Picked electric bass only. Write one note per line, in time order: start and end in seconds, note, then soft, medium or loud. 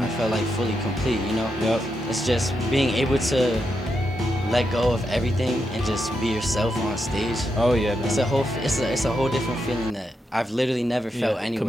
0.00 0.29 E1 loud
0.33 0.93 G1 loud
0.97 2.22 D1 medium
2.25 2.86 B0 loud
2.90 3.50 E1 medium
3.54 3.74 B0 medium
3.87 4.06 B0 medium
4.17 4.38 B0 medium
4.51 4.70 B0 medium
4.83 5.03 A1 medium
5.15 5.35 B0 medium
5.46 5.66 E1 medium
5.79 5.99 D1 medium
6.11 6.31 D1 medium
6.43 6.63 D1 medium
6.75 6.95 D1 medium
7.07 7.27 D1 medium
7.39 7.59 C1 medium
7.71 7.91 D1 medium
8.04 8.24 G1 medium
8.36 8.55 A1 medium
8.67 8.87 A1 medium
8.99 9.19 A1 medium
9.32 9.52 A1 medium
9.64 9.84 A1 medium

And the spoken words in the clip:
Mhm. I felt like fully complete. You know, yep. it's just being able to let go of everything and just be yourself on stage. Oh yeah, man. It's a whole. It's a. It's a whole different feeling that I've literally never Yeah, felt anywhere.